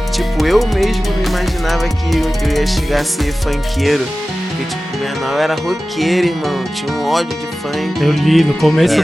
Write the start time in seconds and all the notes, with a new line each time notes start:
Already playing: D#1 D#3 F#3 A#3 F#4 A#4 D#5
0.08 closed hi-hat
0.18 E5, closed hi-hat
0.40 D#1 A#3 F#4 A#4 F#5, kick, closed hi-hat
0.51 closed hi-hat
0.61 G#3 G#4, closed hi-hat
0.72 D#1, kick, closed hi-hat
0.83 F#3 F#4, closed hi-hat
0.94 closed hi-hat
1.05 E3 E4 D#5, closed hi-hat
1.26 F#3 F#4 E5, snare, clap, closed hi-hat
1.37 closed hi-hat
1.47 D#1 G#3 G#4 F#5, kick, snare, clap, closed hi-hat
1.58 closed hi-hat
1.69 A#3 A#4, closed hi-hat
1.80 closed hi-hat
1.91 D#2, kick, closed hi-hat
2.12 D#1 A#3 A#4 D#5, kick, closed hi-hat
2.23 closed hi-hat
2.34 G#3 G#4, closed hi-hat
2.39 closed hi-hat
2.45 D#1, kick, closed hi-hat
2.50 closed hi-hat
2.56 F#3 F#4, closed hi-hat
2.66 closed hi-hat
2.77 D#1 E3 E4 A#4, kick, open hi-hat
2.98 F#3 F#4, snare, clap, closed hi-hat
3.10 closed hi-hat
3.20 D#1 G#3 G#4 C#5, kick, snare, clap, closed hi-hat
3.31 closed hi-hat
3.42 D#1 A#3 A#4, closed hi-hat
3.53 closed hi-hat
3.63 D#5, closed hi-hat
3.69 closed hi-hat
3.74 F#2, closed hi-hat
3.80 closed hi-hat
3.85 A#3 A#4, downlifter
4.06 G#3 G#4
4.28 F#3 F#4
4.50 E3 E4
4.71 F#3 F#4
4.93 G#3 G#4
5.15 A#3 A#4
5.57 A#3 A#4
5.79 G#3 G#4
6.01 F#3 F#4
6.23 E3 E4
6.44 F#3 F#4
6.66 G#3 G#4
6.87 A#3 A#4
7.30 D#3 F#3 A#3 F#4 A#4
7.52 G#3 G#4
7.73 F#3 F#4
7.95 E3 E4
8.17 F#3 F#4
8.39 G#3 G#4
8.60 A#3 A#4